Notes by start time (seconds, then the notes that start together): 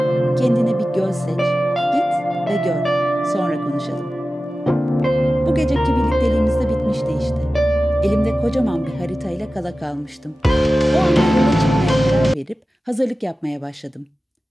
Already playing: C3 D3 F3 A3 C4 D4 F4 C5 D5
1.39 D5
1.76 F5
2.47 E5
2.85 D5
4.66 D2 C3 D3 A#3 C4 F4
5.04 C5
5.76 A#4
6.11 C5
7.54 C4 D5
10.43 D2 C3 F3 D4 C5, kick, ride
10.65 ride
10.81 ride
11.02 snare
11.16 D3 A3 C4 F4 A4, snare, ride
11.37 snare
11.52 A1, snare, ride
11.88 C5, ride
12.09 ride
12.25 ride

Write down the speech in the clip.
Kendine bir göl seç, git ve gör. Sonra konuşalım. Bu geceki birlikteliğimiz de bitmişti işte. Elimde kocaman bir haritayla kala kalmıştım. O anda yola çıkmaya karar verip hazırlık yapmaya başladım.